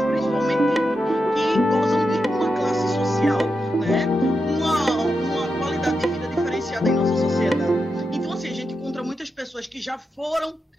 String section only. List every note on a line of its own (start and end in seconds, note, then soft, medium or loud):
0.00 1.56 D2 medium
0.00 1.56 C3 medium
0.00 1.56 E4 medium
0.00 1.56 G4 medium
1.58 3.87 A2 medium
1.58 3.87 G3 medium
1.58 3.87 D4 medium
1.58 3.87 B4 medium
3.90 6.83 F2 medium
3.90 6.83 D#3 medium
3.90 6.83 G4 medium
3.90 6.83 A#4 medium
6.85 8.16 G2 medium
6.85 8.16 F3 medium
6.85 8.16 A4 medium
6.85 8.16 C5 medium